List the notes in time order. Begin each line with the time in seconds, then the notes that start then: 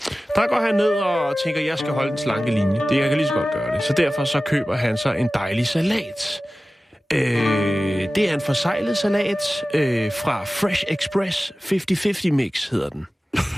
0.29 D5
1.15 C5
1.79 D3 D5
2.29 A3
2.80 D4
3.29 D#4
3.50 D#5
3.79 A4
3.85 D5
4.43 D#5
4.77 D5
7.35 D3
7.40 A3
7.45 D4 D5